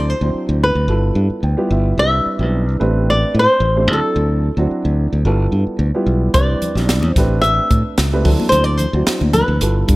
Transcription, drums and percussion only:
6.34 kick, closed hi-hat, low conga
6.62 closed hi-hat, low conga
6.77 snare
6.89 snare, closed hi-hat
7.03 high conga
7.16 kick, snare, closed hi-hat, low conga
7.43 closed hi-hat
7.71 kick, closed hi-hat
7.98 snare, closed hi-hat
8.25 kick, open hi-hat, low conga
8.40 high conga
8.52 closed hi-hat, low conga
8.79 closed hi-hat, low conga
9.07 snare, closed hi-hat
9.21 high conga
9.33 closed hi-hat, low conga
9.61 closed hi-hat
9.88 kick, closed hi-hat

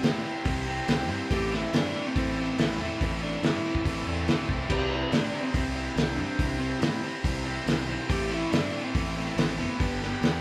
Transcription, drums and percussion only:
0.03 snare, open hi-hat
0.45 kick, open hi-hat
0.88 snare, open hi-hat
1.31 kick, open hi-hat
1.54 snare
1.73 snare, open hi-hat
2.16 kick, open hi-hat
2.58 snare, open hi-hat
2.70 snare
3.01 kick, open hi-hat
3.43 snare, open hi-hat
3.75 kick
3.85 kick, open hi-hat
4.28 snare, open hi-hat
4.49 kick
4.70 kick, crash
5.12 snare, open hi-hat
5.54 kick, open hi-hat
5.97 snare, open hi-hat
6.39 kick, open hi-hat
6.82 snare, open hi-hat
7.24 kick, open hi-hat
7.67 snare, open hi-hat
8.10 kick, open hi-hat
8.53 snare, open hi-hat
8.95 kick, open hi-hat
9.38 snare, open hi-hat
9.80 kick, open hi-hat
10.03 snare
10.23 snare, open hi-hat

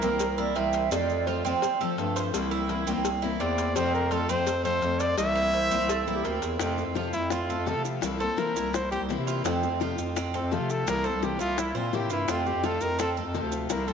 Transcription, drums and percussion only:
0.02 maracas
0.20 cowbell, maracas
0.38 maracas
0.55 cowbell, maracas
0.73 cowbell, maracas
0.92 cowbell, maracas
1.10 maracas
1.27 cowbell, maracas
1.46 maracas
1.62 cowbell, maracas
1.81 maracas
1.98 cowbell, maracas
2.16 cowbell, maracas
2.34 cowbell, maracas
2.51 maracas
2.69 cowbell, maracas
2.87 maracas
3.05 cowbell, maracas
3.23 maracas
3.40 cowbell, maracas
3.58 cowbell, maracas
3.76 cowbell, maracas
3.94 maracas
4.11 cowbell, maracas
4.29 maracas
4.47 cowbell, maracas
4.65 maracas
4.82 cowbell, maracas
5.00 cowbell, maracas
5.18 cowbell, maracas
5.37 maracas
5.53 cowbell, maracas
5.71 maracas
5.89 cowbell, maracas
6.07 maracas
6.25 cowbell, maracas
6.42 cowbell, maracas
6.59 high bongo, maracas
6.78 high bongo, maracas
6.95 high bongo, maracas
7.13 high bongo, maracas
7.30 high bongo, maracas
7.50 maracas
7.67 high bongo, low bongo, maracas
7.85 high bongo, maracas
8.02 high bongo, maracas
8.20 high bongo, maracas
8.38 high bongo, maracas
8.56 high bongo, maracas
8.74 high bongo, maracas
8.93 maracas
9.10 high bongo, low bongo, maracas
9.28 high bongo, maracas
9.45 high bongo, maracas
9.63 high bongo, maracas
9.81 high bongo, maracas
9.98 high bongo, maracas
10.16 high bongo, maracas
10.35 maracas
10.52 high bongo, low bongo, maracas
10.70 high bongo, maracas
10.87 high bongo, maracas
11.05 high bongo, maracas
11.23 high bongo, maracas
11.40 high bongo, maracas
11.58 high bongo, maracas
11.75 maracas
11.93 high bongo, low bongo, maracas
12.10 high bongo, maracas
12.28 high bongo, maracas
12.46 high bongo, maracas
12.64 high bongo, maracas
12.81 high bongo, maracas
12.99 high bongo, maracas
13.17 maracas
13.34 high bongo, low bongo, maracas
13.52 high bongo, maracas
13.70 high bongo, maracas
13.87 high bongo, maracas

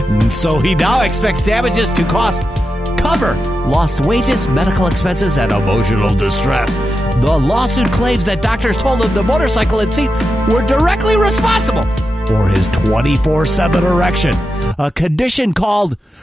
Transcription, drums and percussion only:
0.21 kick, snare, closed hi-hat
0.50 closed hi-hat
0.80 snare, closed hi-hat
1.09 closed hi-hat
1.39 kick, closed hi-hat
1.68 closed hi-hat
1.97 snare, closed hi-hat
2.27 closed hi-hat
2.41 kick
2.56 kick, closed hi-hat
2.86 closed hi-hat
3.15 snare, closed hi-hat
3.44 closed hi-hat
3.74 kick, closed hi-hat
4.03 closed hi-hat
4.33 snare, closed hi-hat
4.62 closed hi-hat
4.91 kick, snare, closed hi-hat
5.21 closed hi-hat
5.50 snare, closed hi-hat
5.80 closed hi-hat
6.09 kick, closed hi-hat
6.39 closed hi-hat
6.68 snare, closed hi-hat
6.97 closed hi-hat
7.12 kick
7.27 kick, closed hi-hat
7.56 closed hi-hat
7.86 snare, closed hi-hat
8.15 kick, closed hi-hat
8.44 kick, closed hi-hat
8.74 closed hi-hat
9.03 snare, closed hi-hat
9.33 closed hi-hat
9.62 kick, snare, closed hi-hat
9.92 closed hi-hat
10.21 snare, closed hi-hat
10.50 closed hi-hat
10.80 kick, closed hi-hat
11.09 closed hi-hat
11.39 snare, closed hi-hat
11.68 closed hi-hat
11.83 kick
11.97 kick, closed hi-hat
12.27 closed hi-hat
12.56 snare, closed hi-hat
12.86 closed hi-hat
13.15 kick, closed hi-hat
13.45 closed hi-hat
13.74 snare, closed hi-hat
14.03 closed hi-hat
14.33 kick, snare, closed hi-hat
14.62 closed hi-hat

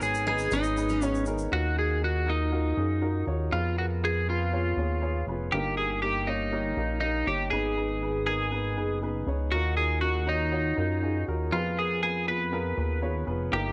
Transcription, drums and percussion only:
0.01 shaker
0.14 shaker
0.38 shaker
0.51 shaker
0.63 shaker
0.77 shaker
0.89 shaker
1.02 shaker
1.15 shaker
1.26 shaker
1.38 shaker

